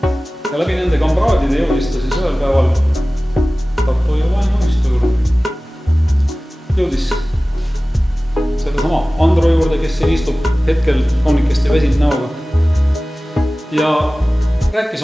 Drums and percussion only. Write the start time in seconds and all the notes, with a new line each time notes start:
0.03 kick
0.25 cabasa
0.45 cross-stick, cabasa
0.67 kick
1.09 cabasa
1.28 kick, cabasa
1.50 cabasa
1.92 cabasa
2.11 cross-stick, cabasa
2.75 cabasa
2.95 cabasa
3.17 cabasa
3.36 kick
3.59 cabasa
3.78 cross-stick, cabasa
4.42 cabasa
4.61 cabasa
4.83 cabasa
5.25 kick, cabasa
5.45 cross-stick, cabasa
6.09 cabasa
6.28 cabasa
6.50 cabasa
6.70 kick
6.92 cabasa
7.11 cross-stick, cabasa
7.34 kick
7.75 cabasa
7.95 kick, cabasa
8.17 cabasa
8.58 cabasa
8.78 cross-stick, cabasa
9.42 cabasa
9.61 cabasa
9.84 cabasa
10.03 kick
10.25 cabasa
10.45 cross-stick, cabasa
11.09 cabasa
11.28 cabasa
11.50 cabasa
11.92 kick, cabasa
12.11 cross-stick, cabasa
12.75 cabasa
12.95 cabasa
13.17 cabasa
13.36 kick
13.58 cabasa
13.78 cross-stick, cabasa
14.00 kick
14.42 cabasa
14.61 kick, cabasa